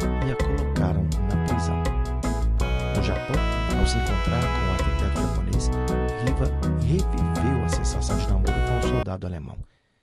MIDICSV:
0, 0, Header, 1, 9, 480
1, 0, Start_track
1, 0, Key_signature, 4, "major"
1, 0, Tempo, 733496
1, 1701, Time_signature, 4, 2, 24, 8
1, 5909, End_track
2, 0, Start_track
2, 0, Title_t, "Horn section"
2, 0, Program_c, 0, 61
2, 0, Note_on_c, 0, 63, 75
2, 0, Note_on_c, 0, 66, 75
2, 0, Note_on_c, 0, 69, 88
2, 483, Note_off_c, 0, 69, 0
2, 484, Note_off_c, 0, 63, 0
2, 484, Note_off_c, 0, 66, 0
2, 737, Note_on_c, 0, 59, 77
2, 737, Note_on_c, 0, 64, 83
2, 737, Note_on_c, 0, 68, 90
2, 1444, Note_off_c, 0, 64, 0
2, 1444, Note_off_c, 0, 68, 0
2, 1445, Note_off_c, 0, 59, 0
2, 1700, Note_on_c, 0, 66, 86
2, 1700, Note_on_c, 0, 71, 82
2, 1700, Note_on_c, 0, 75, 83
2, 2406, Note_off_c, 0, 66, 0
2, 2406, Note_off_c, 0, 71, 0
2, 2406, Note_off_c, 0, 75, 0
2, 2661, Note_on_c, 0, 71, 90
2, 2662, Note_on_c, 0, 68, 82
2, 2663, Note_on_c, 0, 64, 83
2, 3367, Note_off_c, 0, 71, 0
2, 3368, Note_off_c, 0, 64, 0
2, 3368, Note_off_c, 0, 68, 0
2, 3622, Note_on_c, 0, 63, 83
2, 3622, Note_on_c, 0, 69, 85
2, 3625, Note_on_c, 0, 66, 81
2, 4327, Note_off_c, 0, 63, 0
2, 4327, Note_off_c, 0, 69, 0
2, 4329, Note_off_c, 0, 66, 0
2, 4569, Note_on_c, 0, 68, 89
2, 4570, Note_on_c, 0, 64, 79
2, 4571, Note_on_c, 0, 59, 81
2, 5281, Note_off_c, 0, 68, 0
2, 5282, Note_off_c, 0, 59, 0
2, 5282, Note_off_c, 0, 64, 0
2, 5533, Note_on_c, 0, 66, 86
2, 5536, Note_on_c, 0, 59, 76
2, 5536, Note_on_c, 0, 63, 79
2, 5909, Note_off_c, 0, 59, 0
2, 5909, Note_off_c, 0, 63, 0
2, 5909, Note_off_c, 0, 66, 0
2, 5909, End_track
3, 0, Start_track
3, 0, Title_t, "Upright piano"
3, 0, Program_c, 1, 0
3, 5778, Note_on_c, 1, 59, 96
3, 5781, Note_on_c, 1, 63, 86
3, 5782, Note_on_c, 1, 66, 75
3, 5787, Note_on_c, 1, 71, 97
3, 5909, Note_off_c, 1, 59, 0
3, 5909, Note_off_c, 1, 63, 0
3, 5909, Note_off_c, 1, 66, 0
3, 5909, Note_off_c, 1, 71, 0
3, 5909, End_track
4, 0, Start_track
4, 0, Title_t, "Tenor saxophone"
4, 0, Program_c, 2, 66
4, 1711, Note_on_c, 2, 61, 92
4, 1963, Note_on_c, 2, 63, 95
4, 1973, Note_off_c, 2, 61, 0
4, 2192, Note_off_c, 2, 63, 0
4, 2204, Note_on_c, 2, 64, 101
4, 2445, Note_on_c, 2, 66, 110
4, 2455, Note_off_c, 2, 64, 0
4, 2686, Note_on_c, 2, 64, 94
4, 2695, Note_off_c, 2, 66, 0
4, 3394, Note_off_c, 2, 64, 0
4, 5549, Note_on_c, 2, 66, 110
4, 5769, Note_off_c, 2, 66, 0
4, 5791, Note_on_c, 2, 63, 104
4, 5909, Note_off_c, 2, 63, 0
4, 5909, End_track
5, 0, Start_track
5, 0, Title_t, "Clean electric guitar"
5, 0, Program_c, 3, 27
5, 10, Note_on_c, 3, 54, 83
5, 17, Note_on_c, 3, 59, 93
5, 26, Note_on_c, 3, 63, 98
5, 109, Note_off_c, 3, 54, 0
5, 113, Note_off_c, 3, 59, 0
5, 117, Note_off_c, 3, 63, 0
5, 492, Note_on_c, 3, 54, 87
5, 500, Note_on_c, 3, 59, 90
5, 503, Note_on_c, 3, 63, 94
5, 590, Note_off_c, 3, 54, 0
5, 594, Note_off_c, 3, 59, 0
5, 596, Note_off_c, 3, 63, 0
5, 976, Note_on_c, 3, 59, 82
5, 984, Note_on_c, 3, 64, 90
5, 985, Note_on_c, 3, 68, 99
5, 1073, Note_off_c, 3, 59, 0
5, 1076, Note_off_c, 3, 64, 0
5, 1077, Note_off_c, 3, 68, 0
5, 1462, Note_on_c, 3, 59, 80
5, 1465, Note_on_c, 3, 64, 87
5, 1470, Note_on_c, 3, 68, 100
5, 1555, Note_off_c, 3, 59, 0
5, 1557, Note_off_c, 3, 64, 0
5, 1559, Note_off_c, 3, 68, 0
5, 1929, Note_on_c, 3, 54, 85
5, 1938, Note_on_c, 3, 59, 72
5, 1945, Note_on_c, 3, 63, 96
5, 2029, Note_off_c, 3, 54, 0
5, 2033, Note_off_c, 3, 59, 0
5, 2037, Note_off_c, 3, 63, 0
5, 2413, Note_on_c, 3, 54, 88
5, 2419, Note_on_c, 3, 59, 79
5, 2424, Note_on_c, 3, 63, 101
5, 2511, Note_off_c, 3, 54, 0
5, 2514, Note_off_c, 3, 59, 0
5, 2517, Note_off_c, 3, 63, 0
5, 2893, Note_on_c, 3, 59, 81
5, 2896, Note_on_c, 3, 64, 87
5, 2903, Note_on_c, 3, 68, 98
5, 2991, Note_off_c, 3, 59, 0
5, 2992, Note_off_c, 3, 64, 0
5, 2996, Note_off_c, 3, 68, 0
5, 3372, Note_on_c, 3, 59, 88
5, 3377, Note_on_c, 3, 64, 75
5, 3385, Note_on_c, 3, 68, 92
5, 3470, Note_off_c, 3, 59, 0
5, 3473, Note_off_c, 3, 64, 0
5, 3477, Note_off_c, 3, 68, 0
5, 3854, Note_on_c, 3, 54, 78
5, 3862, Note_on_c, 3, 59, 89
5, 3864, Note_on_c, 3, 63, 80
5, 3952, Note_off_c, 3, 54, 0
5, 3956, Note_off_c, 3, 59, 0
5, 3957, Note_off_c, 3, 63, 0
5, 4329, Note_on_c, 3, 54, 78
5, 4335, Note_on_c, 3, 59, 89
5, 4343, Note_on_c, 3, 63, 87
5, 4430, Note_off_c, 3, 54, 0
5, 4432, Note_off_c, 3, 59, 0
5, 4436, Note_off_c, 3, 63, 0
5, 4817, Note_on_c, 3, 59, 77
5, 4820, Note_on_c, 3, 64, 84
5, 4825, Note_on_c, 3, 68, 87
5, 4913, Note_off_c, 3, 59, 0
5, 4915, Note_off_c, 3, 64, 0
5, 4918, Note_off_c, 3, 68, 0
5, 5293, Note_on_c, 3, 59, 75
5, 5299, Note_on_c, 3, 64, 88
5, 5308, Note_on_c, 3, 68, 92
5, 5392, Note_off_c, 3, 59, 0
5, 5395, Note_off_c, 3, 64, 0
5, 5399, Note_off_c, 3, 68, 0
5, 5778, Note_on_c, 3, 54, 80
5, 5783, Note_on_c, 3, 59, 82
5, 5788, Note_on_c, 3, 63, 85
5, 5874, Note_off_c, 3, 54, 0
5, 5877, Note_off_c, 3, 59, 0
5, 5879, Note_off_c, 3, 63, 0
5, 5909, End_track
6, 0, Start_track
6, 0, Title_t, "Tonewheel organ"
6, 0, Program_c, 4, 16
6, 13, Note_on_c, 4, 54, 67
6, 16, Note_on_c, 4, 51, 63
6, 18, Note_on_c, 4, 59, 84
6, 78, Note_off_c, 4, 54, 0
6, 79, Note_off_c, 4, 51, 0
6, 80, Note_off_c, 4, 59, 0
6, 144, Note_on_c, 4, 47, 55
6, 201, Note_off_c, 4, 47, 0
6, 388, Note_on_c, 4, 47, 62
6, 443, Note_off_c, 4, 47, 0
6, 496, Note_on_c, 4, 51, 68
6, 496, Note_on_c, 4, 54, 63
6, 497, Note_on_c, 4, 59, 76
6, 559, Note_off_c, 4, 51, 0
6, 559, Note_off_c, 4, 54, 0
6, 560, Note_off_c, 4, 59, 0
6, 624, Note_on_c, 4, 47, 60
6, 681, Note_off_c, 4, 47, 0
6, 864, Note_on_c, 4, 47, 55
6, 866, Note_on_c, 4, 40, 55
6, 921, Note_off_c, 4, 47, 0
6, 922, Note_off_c, 4, 40, 0
6, 973, Note_on_c, 4, 52, 68
6, 974, Note_on_c, 4, 56, 64
6, 978, Note_on_c, 4, 59, 79
6, 1038, Note_off_c, 4, 52, 0
6, 1038, Note_off_c, 4, 56, 0
6, 1040, Note_off_c, 4, 59, 0
6, 1105, Note_on_c, 4, 40, 58
6, 1107, Note_on_c, 4, 47, 56
6, 1161, Note_off_c, 4, 40, 0
6, 1162, Note_off_c, 4, 47, 0
6, 1350, Note_on_c, 4, 40, 48
6, 1350, Note_on_c, 4, 47, 52
6, 1404, Note_off_c, 4, 40, 0
6, 1404, Note_off_c, 4, 47, 0
6, 1462, Note_on_c, 4, 52, 77
6, 1465, Note_on_c, 4, 56, 60
6, 1465, Note_on_c, 4, 59, 78
6, 1522, Note_off_c, 4, 52, 0
6, 1524, Note_off_c, 4, 56, 0
6, 1524, Note_off_c, 4, 59, 0
6, 1826, Note_on_c, 4, 47, 55
6, 1882, Note_off_c, 4, 47, 0
6, 1932, Note_on_c, 4, 51, 73
6, 1939, Note_on_c, 4, 54, 70
6, 1940, Note_on_c, 4, 59, 83
6, 1998, Note_off_c, 4, 51, 0
6, 2001, Note_off_c, 4, 54, 0
6, 2001, Note_off_c, 4, 59, 0
6, 2075, Note_on_c, 4, 47, 62
6, 2126, Note_off_c, 4, 47, 0
6, 2316, Note_on_c, 4, 47, 58
6, 2367, Note_off_c, 4, 47, 0
6, 2425, Note_on_c, 4, 51, 65
6, 2425, Note_on_c, 4, 54, 65
6, 2426, Note_on_c, 4, 59, 77
6, 2484, Note_off_c, 4, 51, 0
6, 2484, Note_off_c, 4, 54, 0
6, 2484, Note_off_c, 4, 59, 0
6, 2546, Note_on_c, 4, 47, 55
6, 2602, Note_off_c, 4, 47, 0
6, 2788, Note_on_c, 4, 47, 60
6, 2790, Note_on_c, 4, 40, 59
6, 2843, Note_off_c, 4, 47, 0
6, 2844, Note_off_c, 4, 40, 0
6, 2904, Note_on_c, 4, 52, 71
6, 2907, Note_on_c, 4, 56, 55
6, 2908, Note_on_c, 4, 59, 71
6, 2963, Note_off_c, 4, 52, 0
6, 2965, Note_off_c, 4, 56, 0
6, 2965, Note_off_c, 4, 59, 0
6, 3028, Note_on_c, 4, 47, 60
6, 3029, Note_on_c, 4, 40, 56
6, 3083, Note_off_c, 4, 47, 0
6, 3084, Note_off_c, 4, 40, 0
6, 3262, Note_on_c, 4, 40, 58
6, 3262, Note_on_c, 4, 47, 49
6, 3320, Note_off_c, 4, 40, 0
6, 3320, Note_off_c, 4, 47, 0
6, 3374, Note_on_c, 4, 52, 74
6, 3377, Note_on_c, 4, 56, 65
6, 3380, Note_on_c, 4, 59, 80
6, 3439, Note_off_c, 4, 52, 0
6, 3440, Note_off_c, 4, 56, 0
6, 3442, Note_off_c, 4, 59, 0
6, 3742, Note_on_c, 4, 47, 60
6, 3800, Note_off_c, 4, 47, 0
6, 3854, Note_on_c, 4, 51, 71
6, 3857, Note_on_c, 4, 54, 66
6, 3859, Note_on_c, 4, 59, 75
6, 3919, Note_off_c, 4, 51, 0
6, 3920, Note_off_c, 4, 54, 0
6, 3921, Note_off_c, 4, 59, 0
6, 3981, Note_on_c, 4, 47, 55
6, 4040, Note_off_c, 4, 47, 0
6, 4218, Note_on_c, 4, 47, 62
6, 4278, Note_off_c, 4, 47, 0
6, 4334, Note_on_c, 4, 51, 69
6, 4335, Note_on_c, 4, 54, 68
6, 4338, Note_on_c, 4, 59, 80
6, 4399, Note_off_c, 4, 51, 0
6, 4399, Note_off_c, 4, 54, 0
6, 4401, Note_off_c, 4, 59, 0
6, 4457, Note_on_c, 4, 47, 53
6, 4518, Note_off_c, 4, 47, 0
6, 4700, Note_on_c, 4, 47, 60
6, 4704, Note_on_c, 4, 40, 57
6, 4759, Note_off_c, 4, 47, 0
6, 4761, Note_off_c, 4, 40, 0
6, 4812, Note_on_c, 4, 52, 63
6, 4814, Note_on_c, 4, 56, 63
6, 4817, Note_on_c, 4, 59, 71
6, 4878, Note_off_c, 4, 52, 0
6, 4879, Note_off_c, 4, 56, 0
6, 4880, Note_off_c, 4, 59, 0
6, 4941, Note_on_c, 4, 40, 58
6, 4943, Note_on_c, 4, 47, 55
6, 5000, Note_off_c, 4, 40, 0
6, 5001, Note_off_c, 4, 47, 0
6, 5187, Note_on_c, 4, 40, 47
6, 5191, Note_on_c, 4, 47, 55
6, 5243, Note_off_c, 4, 40, 0
6, 5245, Note_off_c, 4, 47, 0
6, 5298, Note_on_c, 4, 59, 76
6, 5299, Note_on_c, 4, 52, 74
6, 5301, Note_on_c, 4, 56, 69
6, 5361, Note_off_c, 4, 59, 0
6, 5362, Note_off_c, 4, 52, 0
6, 5362, Note_off_c, 4, 56, 0
6, 5672, Note_on_c, 4, 47, 56
6, 5725, Note_off_c, 4, 47, 0
6, 5794, Note_on_c, 4, 51, 71
6, 5796, Note_on_c, 4, 59, 73
6, 5797, Note_on_c, 4, 54, 65
6, 5849, Note_off_c, 4, 51, 0
6, 5850, Note_off_c, 4, 59, 0
6, 5851, Note_off_c, 4, 54, 0
6, 5909, End_track
7, 0, Start_track
7, 0, Title_t, "Fingered electric bass"
7, 0, Program_c, 5, 33
7, 26, Note_on_c, 5, 35, 85
7, 137, Note_off_c, 5, 35, 0
7, 266, Note_on_c, 5, 37, 93
7, 480, Note_off_c, 5, 37, 0
7, 505, Note_on_c, 5, 39, 86
7, 720, Note_off_c, 5, 39, 0
7, 872, Note_on_c, 5, 40, 94
7, 973, Note_off_c, 5, 40, 0
7, 982, Note_on_c, 5, 40, 82
7, 1198, Note_off_c, 5, 40, 0
7, 1222, Note_on_c, 5, 35, 67
7, 1438, Note_off_c, 5, 35, 0
7, 1472, Note_on_c, 5, 33, 82
7, 1684, Note_off_c, 5, 33, 0
7, 1706, Note_on_c, 5, 35, 116
7, 1921, Note_off_c, 5, 35, 0
7, 1948, Note_on_c, 5, 35, 94
7, 2058, Note_off_c, 5, 35, 0
7, 2189, Note_on_c, 5, 33, 97
7, 2402, Note_off_c, 5, 33, 0
7, 2430, Note_on_c, 5, 35, 81
7, 2643, Note_off_c, 5, 35, 0
7, 2793, Note_on_c, 5, 40, 81
7, 2894, Note_off_c, 5, 40, 0
7, 2908, Note_on_c, 5, 35, 90
7, 3122, Note_off_c, 5, 35, 0
7, 3143, Note_on_c, 5, 37, 85
7, 3359, Note_off_c, 5, 37, 0
7, 3391, Note_on_c, 5, 33, 81
7, 3500, Note_off_c, 5, 33, 0
7, 3626, Note_on_c, 5, 35, 113
7, 3841, Note_off_c, 5, 35, 0
7, 3874, Note_on_c, 5, 35, 83
7, 3982, Note_off_c, 5, 35, 0
7, 4107, Note_on_c, 5, 37, 96
7, 4322, Note_off_c, 5, 37, 0
7, 4348, Note_on_c, 5, 39, 89
7, 4562, Note_off_c, 5, 39, 0
7, 4718, Note_on_c, 5, 40, 88
7, 4817, Note_off_c, 5, 40, 0
7, 4833, Note_on_c, 5, 40, 75
7, 5045, Note_off_c, 5, 40, 0
7, 5063, Note_on_c, 5, 35, 68
7, 5280, Note_off_c, 5, 35, 0
7, 5312, Note_on_c, 5, 33, 81
7, 5524, Note_off_c, 5, 33, 0
7, 5548, Note_on_c, 5, 35, 100
7, 5763, Note_off_c, 5, 35, 0
7, 5792, Note_on_c, 5, 35, 95
7, 5901, Note_off_c, 5, 35, 0
7, 5909, End_track
8, 0, Start_track
8, 0, Title_t, "Muted clean electric guitar strokes"
8, 622, Note_on_c, 9, 29, 46
8, 687, Note_off_c, 9, 29, 0
8, 2537, Note_on_c, 9, 29, 49
8, 2603, Note_off_c, 9, 29, 0
8, 4451, Note_on_c, 9, 29, 45
8, 4517, Note_off_c, 9, 29, 0
8, 5909, End_track
9, 0, Start_track
9, 0, Title_t, "Drums"
9, 3, Note_on_c, 9, 42, 77
9, 69, Note_off_c, 9, 42, 0
9, 143, Note_on_c, 9, 37, 68
9, 208, Note_off_c, 9, 37, 0
9, 259, Note_on_c, 9, 37, 110
9, 260, Note_on_c, 9, 36, 112
9, 261, Note_on_c, 9, 42, 90
9, 324, Note_off_c, 9, 37, 0
9, 325, Note_off_c, 9, 36, 0
9, 326, Note_off_c, 9, 42, 0
9, 380, Note_on_c, 9, 42, 48
9, 445, Note_off_c, 9, 42, 0
9, 499, Note_on_c, 9, 42, 59
9, 564, Note_off_c, 9, 42, 0
9, 732, Note_on_c, 9, 42, 89
9, 736, Note_on_c, 9, 36, 106
9, 798, Note_off_c, 9, 42, 0
9, 802, Note_off_c, 9, 36, 0
9, 854, Note_on_c, 9, 42, 46
9, 919, Note_off_c, 9, 42, 0
9, 968, Note_on_c, 9, 42, 70
9, 1034, Note_off_c, 9, 42, 0
9, 1212, Note_on_c, 9, 42, 76
9, 1216, Note_on_c, 9, 37, 95
9, 1217, Note_on_c, 9, 36, 113
9, 1277, Note_off_c, 9, 42, 0
9, 1281, Note_off_c, 9, 37, 0
9, 1283, Note_off_c, 9, 36, 0
9, 1344, Note_on_c, 9, 42, 53
9, 1410, Note_off_c, 9, 42, 0
9, 1459, Note_on_c, 9, 46, 69
9, 1524, Note_off_c, 9, 46, 0
9, 1583, Note_on_c, 9, 36, 92
9, 1586, Note_on_c, 9, 42, 37
9, 1649, Note_off_c, 9, 36, 0
9, 1651, Note_off_c, 9, 42, 0
9, 1700, Note_on_c, 9, 42, 96
9, 1701, Note_on_c, 9, 36, 114
9, 1765, Note_off_c, 9, 42, 0
9, 1767, Note_off_c, 9, 36, 0
9, 1829, Note_on_c, 9, 42, 49
9, 1895, Note_off_c, 9, 42, 0
9, 1930, Note_on_c, 9, 42, 68
9, 1995, Note_off_c, 9, 42, 0
9, 2067, Note_on_c, 9, 37, 69
9, 2132, Note_off_c, 9, 37, 0
9, 2184, Note_on_c, 9, 37, 112
9, 2185, Note_on_c, 9, 36, 112
9, 2186, Note_on_c, 9, 42, 90
9, 2249, Note_off_c, 9, 37, 0
9, 2250, Note_off_c, 9, 36, 0
9, 2251, Note_off_c, 9, 42, 0
9, 2304, Note_on_c, 9, 42, 51
9, 2370, Note_off_c, 9, 42, 0
9, 2423, Note_on_c, 9, 42, 67
9, 2489, Note_off_c, 9, 42, 0
9, 2661, Note_on_c, 9, 36, 110
9, 2661, Note_on_c, 9, 42, 95
9, 2726, Note_off_c, 9, 42, 0
9, 2727, Note_off_c, 9, 36, 0
9, 2779, Note_on_c, 9, 42, 42
9, 2844, Note_off_c, 9, 42, 0
9, 2891, Note_on_c, 9, 42, 68
9, 2956, Note_off_c, 9, 42, 0
9, 3133, Note_on_c, 9, 42, 80
9, 3137, Note_on_c, 9, 37, 99
9, 3138, Note_on_c, 9, 36, 105
9, 3198, Note_off_c, 9, 42, 0
9, 3202, Note_off_c, 9, 37, 0
9, 3203, Note_off_c, 9, 36, 0
9, 3264, Note_on_c, 9, 42, 57
9, 3330, Note_off_c, 9, 42, 0
9, 3376, Note_on_c, 9, 46, 65
9, 3441, Note_off_c, 9, 46, 0
9, 3503, Note_on_c, 9, 36, 84
9, 3504, Note_on_c, 9, 42, 34
9, 3568, Note_off_c, 9, 36, 0
9, 3569, Note_off_c, 9, 42, 0
9, 3618, Note_on_c, 9, 42, 93
9, 3620, Note_on_c, 9, 36, 120
9, 3684, Note_off_c, 9, 42, 0
9, 3686, Note_off_c, 9, 36, 0
9, 3747, Note_on_c, 9, 42, 46
9, 3812, Note_off_c, 9, 42, 0
9, 3847, Note_on_c, 9, 42, 72
9, 3912, Note_off_c, 9, 42, 0
9, 3982, Note_on_c, 9, 42, 36
9, 4048, Note_off_c, 9, 42, 0
9, 4103, Note_on_c, 9, 37, 122
9, 4104, Note_on_c, 9, 36, 117
9, 4105, Note_on_c, 9, 42, 91
9, 4168, Note_off_c, 9, 37, 0
9, 4169, Note_off_c, 9, 36, 0
9, 4171, Note_off_c, 9, 42, 0
9, 4223, Note_on_c, 9, 42, 47
9, 4288, Note_off_c, 9, 42, 0
9, 4339, Note_on_c, 9, 42, 58
9, 4404, Note_off_c, 9, 42, 0
9, 4460, Note_on_c, 9, 42, 32
9, 4525, Note_off_c, 9, 42, 0
9, 4575, Note_on_c, 9, 42, 106
9, 4579, Note_on_c, 9, 36, 111
9, 4640, Note_off_c, 9, 42, 0
9, 4644, Note_off_c, 9, 36, 0
9, 4697, Note_on_c, 9, 42, 49
9, 4762, Note_off_c, 9, 42, 0
9, 4813, Note_on_c, 9, 42, 73
9, 4878, Note_off_c, 9, 42, 0
9, 5053, Note_on_c, 9, 42, 84
9, 5057, Note_on_c, 9, 37, 102
9, 5058, Note_on_c, 9, 36, 105
9, 5118, Note_off_c, 9, 42, 0
9, 5122, Note_off_c, 9, 37, 0
9, 5124, Note_off_c, 9, 36, 0
9, 5187, Note_on_c, 9, 42, 52
9, 5253, Note_off_c, 9, 42, 0
9, 5298, Note_on_c, 9, 46, 67
9, 5363, Note_off_c, 9, 46, 0
9, 5424, Note_on_c, 9, 36, 88
9, 5426, Note_on_c, 9, 42, 34
9, 5490, Note_off_c, 9, 36, 0
9, 5491, Note_off_c, 9, 42, 0
9, 5542, Note_on_c, 9, 42, 97
9, 5543, Note_on_c, 9, 36, 110
9, 5608, Note_off_c, 9, 36, 0
9, 5608, Note_off_c, 9, 42, 0
9, 5672, Note_on_c, 9, 42, 46
9, 5738, Note_off_c, 9, 42, 0
9, 5775, Note_on_c, 9, 42, 67
9, 5841, Note_off_c, 9, 42, 0
9, 5909, End_track
0, 0, End_of_file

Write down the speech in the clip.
e a colocaram na prisão. No Japão, ao se encontrar com o arquiteto japonês, Riva reviveu a sensação de namoro com o soldado alemão.